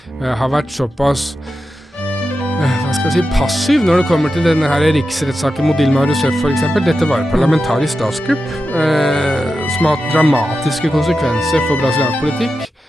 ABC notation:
X:1
M:4/4
L:1/16
Q:1/4=134
K:G
V:1 name="Violin"
z4 g4 z4 f4 | d3 c g2 a2 g3 f e2 d2 | f3 e d8- d2 z2 | e3 d a2 b2 a3 g f2 e2 |
g3 e d6 c2 d2 e2 | f3 e b2 c'2 b3 a g3 f | e3 d a2 b2 a3 g f3 e |]
V:2 name="Violin"
z4 G4 z4 A4 | d4 B4 G8 | A8 B4 A4 | G4 B4 e4 d4 |
B4 A4 G4 B4 | A4 F8 d4 | B8 c4 d4 |]
V:3 name="Viola"
z4 B,4 z4 A,4 | z2 B,4 B,4 B,4 B,2 | C2 C4 C4 C4 C2 | z2 B,4 B,4 B,4 B,2 |
G,2 G,4 G,4 G,4 G,2 | z2 A,4 A,2 D2 D4 D2 | z2 D4 D2 C2 C4 C2 |]
V:4 name="Cello" clef=bass
D,,4 z4 D,,4 z4 | G,,4 G,,4 G,,4 G,,4 | F,,4 F,,4 F,,4 F,,4 | G,,4 G,,4 G,,4 G,,4 |
B,,4 B,,4 B,,4 B,,4 | F,,4 F,,4 B,,4 B,,4 | E,,4 E,,4 A,,4 A,,4 |]